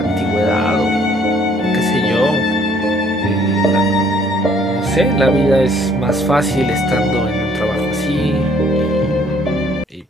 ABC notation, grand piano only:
X:1
M:4/4
L:1/8
Q:1/4=73
K:Gm
V:1 name="Grand piano"
^F,, [^DAc]2 [DAc] ^F, [DAc]2 [DAc] | G,, [DBd]2 [DBd] D,, [DBd]2 [DBd] | D,, [EAc]2 [EAc] E,, [EGB] D,, [C^Fd] |]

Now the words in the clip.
antigüedad o, o qué sé yo eh, la, no sé, la vida es más fácil estando en un trabajo así y, y